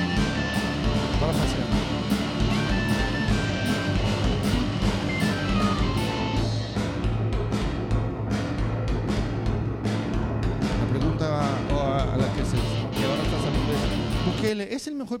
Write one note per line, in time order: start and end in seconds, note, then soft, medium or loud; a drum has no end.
0.00 0.14 F2 loud
0.00 0.17 F3 medium
0.00 0.17 C4 medium
0.00 0.17 F4 loud
0.00 0.16 A5 medium
0.16 0.25 D2 medium
0.16 0.26 D3 medium
0.16 0.27 A3 loud
0.16 0.35 G5 medium
0.16 kick loud
0.16 snare loud
0.16 crash loud
0.25 0.34 D2 medium
0.25 0.36 D3 medium
0.25 0.36 A3 medium
0.35 0.45 D2 medium
0.35 0.44 D3 medium
0.35 0.45 A3 medium
0.35 0.73 A5 loud
0.45 0.55 D2 medium
0.45 0.54 D3 medium
0.45 0.55 A3 medium
0.54 0.64 C2 medium
0.54 0.64 C3 medium
0.54 0.65 G3 loud
0.54 snare loud
0.54 open hi-hat medium
0.54 tambourine loud
0.65 0.73 D2 medium
0.65 0.74 D3 medium
0.65 0.74 A3 medium
0.73 0.82 D2 medium
0.73 0.82 D3 medium
0.73 0.83 A3 medium
0.83 1.11 D2 medium
0.83 1.13 D3 medium
0.83 1.12 A3 loud
0.83 1.12 D4 loud
0.83 kick loud
0.94 snare loud
0.94 open hi-hat medium
1.12 1.21 G2 medium
1.12 1.22 G3 loud
1.12 1.23 D4 loud
1.12 kick loud
1.22 1.41 D2 medium
1.22 1.38 D3 medium
1.22 1.39 A3 medium
1.33 snare loud
1.33 open hi-hat medium
1.33 tambourine loud
1.42 1.52 C3 medium
1.42 1.52 C4 medium
1.42 1.52 G4 loud
1.42 kick loud
1.52 1.60 D2 medium
1.52 1.60 D3 medium
1.52 1.59 A3 medium
1.60 1.71 D2 medium
1.60 1.70 D3 medium
1.60 1.71 A3 medium
1.72 1.81 D2 loud
1.72 1.79 D3 loud
1.72 1.81 A3 loud
1.72 kick loud
1.72 snare loud
1.72 open hi-hat medium
1.80 1.90 D2 medium
1.80 1.89 D3 medium
1.80 1.89 A3 medium
1.90 2.00 D2 medium
1.90 1.99 D3 medium
1.90 1.99 A3 medium
2.00 2.10 D2 medium
2.00 2.09 D3 medium
2.00 2.10 A3 medium
2.10 2.20 C2 medium
2.10 2.19 C3 loud
2.10 2.20 G3 loud
2.10 snare loud
2.10 open hi-hat medium
2.10 tambourine loud
2.21 2.30 D2 medium
2.21 2.29 D3 medium
2.21 2.30 A3 medium
2.31 2.39 D2 medium
2.31 2.38 D3 medium
2.31 2.39 A3 medium
2.39 2.67 D2 loud
2.39 2.68 D3 medium
2.39 2.68 A3 loud
2.39 2.68 D4 loud
2.39 kick loud
2.50 2.69 G5 loud
2.50 snare loud
2.50 open hi-hat medium
2.68 2.78 G2 loud
2.68 2.78 G3 medium
2.68 2.78 D4 loud
2.68 3.26 A5 medium
2.68 kick loud
2.79 2.97 D2 medium
2.79 2.94 D3 medium
2.79 2.94 A3 medium
2.89 snare loud
2.89 open hi-hat medium
2.89 tambourine loud
2.98 3.06 C3 loud
2.98 3.07 C4 medium
2.98 3.08 G4 loud
2.98 kick loud
3.07 3.16 D2 medium
3.07 3.18 D3 medium
3.07 3.18 A3 medium
3.17 3.26 D2 medium
3.17 3.28 D3 medium
3.17 3.28 A3 medium
3.27 3.36 G1 medium
3.27 3.35 G2 medium
3.27 3.36 D3 loud
3.27 kick loud
3.27 snare loud
3.27 crash loud
3.32 3.48 G5 loud
3.36 3.46 G1 medium
3.36 3.44 G2 medium
3.36 3.44 D3 medium
3.45 3.54 G1 medium
3.45 3.54 G2 medium
3.45 3.54 D3 medium
3.51 3.64 G1 medium
3.51 3.62 G2 medium
3.51 3.86 G5 loud
3.55 3.64 D3 medium
3.62 3.75 E1 medium
3.62 3.73 E2 loud
3.62 3.73 B2 loud
3.62 tambourine medium
3.67 snare loud
3.67 open hi-hat medium
3.74 3.85 G1 medium
3.74 3.84 G2 medium
3.74 3.84 D3 medium
3.85 3.94 G1 medium
3.85 3.93 G2 medium
3.85 3.95 D3 medium
3.94 4.22 G1 loud
3.94 4.23 G2 loud
3.94 4.22 D3 medium
3.94 4.23 G3 loud
3.94 kick loud
4.05 snare loud
4.05 open hi-hat medium
4.23 4.32 B1 loud
4.23 4.32 B2 loud
4.23 4.33 F#3 loud
4.23 kick loud
4.32 4.51 G1 medium
4.32 4.48 G2 medium
4.32 4.48 D3 medium
4.43 snare loud
4.43 open hi-hat medium
4.43 tambourine medium
4.52 4.61 E2 loud
4.52 4.61 E3 loud
4.52 4.62 B3 loud
4.52 kick loud
4.61 4.70 G1 medium
4.61 4.71 G2 medium
4.61 4.71 D3 medium
4.70 4.80 G1 medium
4.70 4.78 G2 medium
4.70 4.80 D3 medium
4.79 4.88 G1 medium
4.79 4.89 G2 medium
4.79 4.90 D3 loud
4.79 kick loud
4.79 open hi-hat medium
4.84 snare loud
4.89 4.98 G1 medium
4.89 5.00 G2 medium
4.89 5.00 D3 medium
4.99 5.08 G1 medium
4.99 5.09 G2 medium
4.99 5.10 D3 medium
5.09 5.18 G1 medium
5.09 5.17 G2 medium
5.09 5.19 D3 medium
5.09 5.21 C6 medium
5.18 5.29 E1 medium
5.18 5.27 E2 loud
5.18 5.29 B2 loud
5.18 5.31 A5 medium
5.18 open hi-hat medium
5.18 tambourine medium
5.22 snare loud
5.28 5.38 G1 medium
5.28 5.36 G2 medium
5.28 5.37 D3 medium
5.28 5.44 G5 loud
5.37 5.48 G1 medium
5.37 5.45 G2 medium
5.37 5.47 D3 medium
5.45 5.76 G2 medium
5.45 5.75 D3 loud
5.45 5.75 G3 loud
5.45 5.54 E5 loud
5.49 5.76 G1 medium
5.49 kick loud
5.55 5.72 D#5 loud
5.59 snare loud
5.59 open hi-hat medium
5.72 5.85 B2 medium
5.72 5.86 F#3 loud
5.72 5.84 D5 medium
5.78 5.87 B1 loud
5.78 kick loud
5.82 5.96 G2 medium
5.82 5.94 D3 medium
5.82 5.96 C5 loud
5.88 5.96 G1 medium
5.95 6.33 A1 loud
5.95 6.34 A2 loud
5.95 6.35 E3 loud
5.95 6.35 A3 loud
5.95 6.06 A4 loud
5.95 tambourine medium
6.01 snare medium
6.08 6.34 A4 loud
6.17 floor tom loud
6.36 6.54 A1 medium
6.36 kick loud
6.36 floor tom medium
6.36 crash loud
6.56 muted picked electric bass stroke soft
6.56 floor tom medium
6.74 7.01 E2 medium
6.74 snare loud
6.74 floor tom medium
6.94 floor tom medium
7.03 7.22 A1 medium
7.03 kick loud
7.13 floor tom medium
7.23 7.32 A1 medium
7.32 7.41 C2 medium
7.32 kick loud
7.32 floor tom medium
7.41 7.50 A1 medium
7.50 7.60 A1 medium
7.50 snare loud
7.50 floor tom medium
7.61 7.70 D2 loud
7.61 kick loud
7.70 7.89 A1 medium
7.70 floor tom medium
7.90 8.08 A1 medium
7.90 kick loud
7.90 floor tom medium
8.08 muted picked electric bass stroke soft
8.08 floor tom medium
8.27 8.55 E2 medium
8.27 floor tom medium
8.31 snare loud
8.49 floor tom medium
8.58 8.75 A1 medium
8.58 kick loud
8.68 floor tom medium
8.76 8.86 A1 medium
8.87 8.93 C2 medium
8.87 kick loud
8.87 floor tom medium
8.94 9.04 A1 medium
9.04 9.15 A1 medium
9.04 floor tom medium
9.09 snare loud
9.16 9.24 D2 loud
9.16 kick loud
9.25 9.44 A1 medium
9.25 floor tom medium
9.45 9.63 D2 medium
9.45 kick loud
9.45 floor tom medium
9.64 muted picked electric bass stroke soft
9.64 floor tom medium
9.83 10.11 A2 medium
9.83 snare loud
9.83 floor tom medium
10.04 floor tom medium
10.13 10.31 D2 loud
10.13 kick loud
10.23 floor tom medium
10.32 10.42 D2 medium
10.43 10.51 F2 medium
10.43 kick loud
10.43 floor tom medium
10.52 10.62 D2 medium
10.61 10.71 D2 medium
10.61 snare loud
10.61 floor tom medium
10.71 10.81 G2 loud
10.71 kick loud
10.81 11.00 D2 medium
10.81 floor tom medium
11.00 11.19 D2 medium
11.00 kick loud
11.00 floor tom medium
11.20 muted picked electric bass stroke soft
11.20 floor tom medium
11.39 11.67 A2 medium
11.39 snare loud
11.39 floor tom medium
11.60 floor tom medium
11.69 11.88 D2 medium
11.69 kick loud
11.80 floor tom medium
11.89 11.98 D2 medium
11.98 12.07 F2 medium
11.98 kick loud
11.98 floor tom medium
12.08 12.17 D2 medium
12.17 12.36 G2 medium
12.17 snare loud
12.17 floor tom medium
12.37 12.46 D2 medium
12.37 kick loud
12.37 floor tom medium
12.46 12.56 F2 medium
12.55 12.75 D2 medium
12.55 12.74 D3 medium
12.55 12.76 A3 medium
12.55 12.77 D4 loud
12.55 kick loud
12.55 floor tom medium
12.55 tambourine medium
12.76 muted distorted electric guitar stroke medium
12.76 muted picked electric bass stroke soft
12.76 floor tom medium
12.76 tambourine soft
12.93 13.24 A2 medium
12.93 13.23 A3 medium
12.93 13.24 E4 medium
12.93 13.25 A4 loud
12.93 snare loud
12.93 floor tom medium
12.93 tambourine loud
13.16 floor tom medium
13.16 tambourine medium
13.24 13.43 D2 medium
13.24 13.43 D3 medium
13.24 13.44 A3 loud
13.24 kick loud
13.29 13.46 D4 loud
13.35 floor tom medium
13.35 tambourine soft
13.44 13.53 D2 medium
13.44 13.54 D3 medium
13.44 13.55 A3 medium
13.54 13.63 F2 medium
13.54 13.64 F3 medium
13.54 13.65 C4 medium
13.54 kick loud
13.54 floor tom medium
13.54 tambourine medium
13.64 13.73 D2 medium
13.64 13.74 D3 medium
13.64 13.74 A3 medium
13.72 13.82 D2 medium
13.72 13.85 D3 medium
13.72 13.84 A3 medium
13.72 snare loud
13.72 floor tom medium
13.72 tambourine medium
13.82 13.92 G2 loud
13.82 13.93 G3 loud
13.82 13.94 D4 loud
13.82 kick loud
13.91 14.11 D2 medium
13.91 floor tom medium
13.91 tambourine medium
13.96 14.11 D3 medium
13.96 14.10 A3 medium
14.10 14.31 D2 medium
14.10 14.32 D3 medium
14.10 kick loud
14.10 floor tom medium
14.10 tambourine medium
14.15 14.33 A3 loud
14.15 14.34 D4 medium
14.30 muted picked electric bass stroke soft
14.30 muted distorted electric guitar stroke medium
14.30 floor tom medium
14.30 tambourine soft